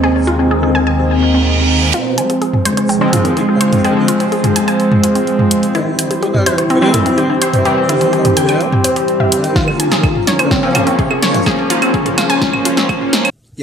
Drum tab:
HH |----------------|x-xxx-xxx-xxx-xx|x-xxxxxxx-xxx-xx|x-xxx-xxx-xxx-xx|
CL |----------------|----------------|----------------|----------------|
SD |----------------|----------------|----------------|----------------|
T2 |----------------|-----o----o----o|-----o---o---o--|-----o----o----o|
BD |----------------|----------------|----------------|----------------|

HH |x-xxxxxxx-xxx-xx|x-xxx-xxx-xxx-xx|x-xxxxxxx-xxx-xx|
CL |----------------|-x--x--x--x--x--|x--x--x--x--x--x|
SD |----------------|o--o--o-o-----o-|o-----o-o--o--o-|
T2 |-----o---o---o--|-----o----o----o|-----o---o---o--|
BD |----------------|o---o---o---o---|o---o---o---o---|